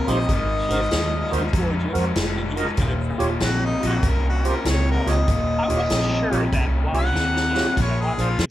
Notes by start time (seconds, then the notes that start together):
Already playing: A#4
0.07 A#1 D#2 C3 F4 G4 C5 D#5, closed hi-hat
0.28 G#1 G#2 D#3, kick, closed hi-hat
0.34 D#5
0.69 G#1 G#2 D#3 F#4 A#4 C5, closed hi-hat
0.91 D#2 G#2 F3, snare, closed hi-hat
1.31 D#2 G#2 F3 F#4 A#4 C5, closed hi-hat
1.53 F2 G#2 F#3, kick, closed hi-hat
1.93 F2 G#2 F#3 F#4 A#4 C5, closed hi-hat
2.15 F1 G#2 F3, snare, closed hi-hat
2.56 G#2 F3 F#4 A#4 D#5, closed hi-hat
2.77 D#1 D#2 A#2, kick, closed hi-hat
3.18 D#1 D#2 A#2 F4 G4 C#5, closed hi-hat
3.40 A#1 D#2 C3 F#4, snare, closed hi-hat
3.65 D#4
3.81 A#1 D#2 C3 F4 G4 D#5, closed hi-hat
3.86 F#4
4.02 C2 D#2 C#3, kick, closed hi-hat
4.08 A#4
4.29 F#4
4.43 D#2 C#3 F4 G4 C5, closed hi-hat
4.49 A#4
4.65 C#2 D#2 C3, snare, closed hi-hat
4.69 C#5
4.91 A#4
5.06 C#2 D#2 C3 F4 G4 C#5 D#5, snare, closed hi-hat
5.27 D#1 D#2 A#2, kick, closed hi-hat
5.31 D#5
5.68 D#1 D#2 A#2 F4 G4 C#5, closed hi-hat
5.90 A#1 D#2 C3, snare, closed hi-hat
6.30 A#1 D#2 C3 F4 G4 C#5, closed hi-hat
6.52 C2 D#2 C#3, kick, closed hi-hat
6.93 C2 D#2 C#3 F4 G4 C#5, closed hi-hat
6.99 F#5
7.13 D#2 C3, snare
7.36 snare
7.55 D#2 C3 F4 G4 C#5, snare
7.77 A#1 A#2 F3, kick, closed hi-hat, splash
7.81 C#5
8.01 G#4
8.17 A#1 A#2 F3 D4 F4 G#4 C5, closed hi-hat
8.38 F2 A#2 G3, snare, closed hi-hat